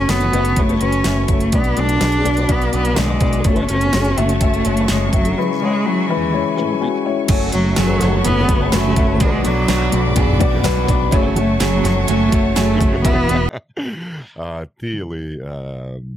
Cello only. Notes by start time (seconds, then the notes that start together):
Already playing: C#4
0.09 B3
0.58 A3
0.82 C#4
1.31 A3
1.55 B3
1.79 D4
2.51 B3
2.75 B3
2.98 G#3
3.47 A3
3.71 C#4
4.19 A3
4.43 A3
4.90 G#3
5.14 F#3
5.61 G#3
5.85 F#3
6.08 E3
7.53 F#3
7.77 F#3
8.24 B3
8.73 A3
9.21 G#3
9.44 F#3
11.37 A3
11.61 F#3
12.08 A3
12.56 A3
13.04 B3